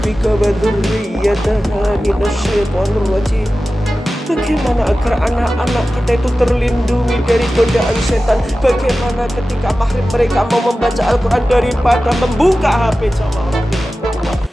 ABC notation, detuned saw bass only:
X:1
M:4/4
L:1/16
Q:1/4=149
K:A
V:1 name="Detuned saw bass" clef=bass
A,,,2 A,,,2 A,,,3 A,,,2 z6 A,,, | z8 F,,,4 G,,,4- | G,,,2 G,,,2 G,,,3 z8 G,,, | z8 A,,,4 B,,,4- |
B,,,2 B,,,2 B,,,3 z4 z B,,, B,,,3 | z8 E,,,4 F,,,4- | F,,,2 F,,2 F,,,3 z8 F,, | z8 E,,,4 A,,,4- |
A,,,2 A,,,2 A,,,3 A,,,2 z6 A,,, |]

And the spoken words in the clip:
bika wa dzurriyyataha minasyaitonir rajim. Bagaimana agar anak-anak kita itu terlindungi dari godaan setan? Bagaimana ketika maghrib mereka mau membaca Al-Quran daripada membuka HP jamaah rahimakumullah.